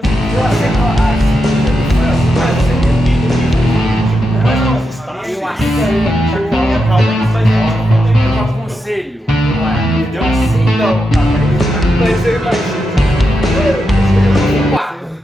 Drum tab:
HH |oooooooo|oooooooo|--------|--------|
SD |--o---o-|--o---o-|--------|--------|
BD |o--ooo-o|o--ooo-o|--------|--------|

HH |--------|--------|o-o-o-o-|o-o-o-o-|
SD |--------|--------|--o---o-|--o---o-|
BD |--------|--------|o--o----|oo--o---|